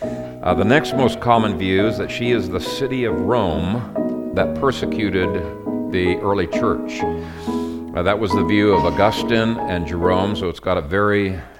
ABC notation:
X:1
M:2/4
L:1/8
Q:1/4=69
K:B
V:1 name="Upright piano"
d f e2 | d2 B A | B d c2 | B2 G d |
[K:Elyd] g3 b | a2 g B |]
V:2 name="Upright piano"
B,,, [F,B,F] F,,, [G,A,F] | B,,, [F,B,D]2 [F,B,D] | G,,, [F,B,D] D,, [=G,A,D] | G,, [G,B,D]2 [G,B,D] |
[K:Elyd] E,, [G,B,E]2 [G,B,E] | C,, [G,A,E]2 [G,A,E] |]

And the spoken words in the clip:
Uh, the next most common view is that she is the city of Rome that persecuted the early church. Uh, that was the view of Augustine and Jerome, so it's got a very